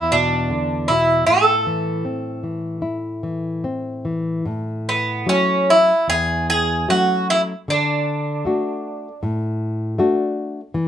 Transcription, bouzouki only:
0.00 0.15 E4 medium
0.12 0.92 D4 medium
0.88 1.26 E4 medium
1.27 3.60 A4 medium
4.89 5.29 B3 medium
5.29 5.69 C#4 medium
5.70 6.09 E4 medium
6.10 6.46 G#4 loud
6.50 6.90 G#4 loud
6.90 7.27 F#4 medium
7.30 7.41 E4 loud
7.70 9.20 D4 medium

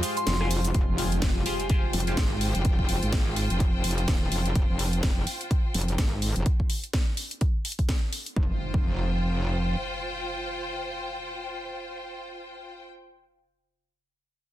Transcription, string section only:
0.00 0.73 F4 medium
0.00 0.75 C5 medium
0.00 0.75 G5 medium
0.74 6.46 F4 medium
0.94 6.46 G5 medium
1.12 6.46 C5 medium
8.36 12.73 F4 medium
8.45 12.81 C5 medium
8.52 12.88 G5 medium

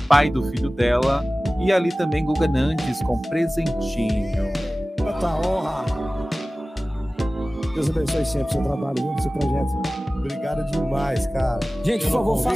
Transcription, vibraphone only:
1.04 1.48 E5 loud
1.48 1.92 F#5 medium
1.92 2.36 G5 loud
2.36 2.52 G#5 loud
2.73 2.78 F#5 medium
2.80 3.20 G5 loud
3.25 4.31 E5 loud
4.36 4.95 D5 medium
5.00 6.72 E5 medium
8.09 8.53 E5 loud
8.52 8.72 F#5 medium
8.98 9.37 G5 loud
9.41 9.81 G#5 loud
9.85 10.05 G5 medium
10.29 11.44 E5 medium
11.42 12.01 D5 medium
12.06 12.51 E5 medium

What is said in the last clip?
pai do filho dela. E ali também Guga Nandes com presentinho. Quanta honra. Deus abençoe sempre o seu trabalho, viu? seu projeto. Obrigado demais, cara. Gente, por favor, convite,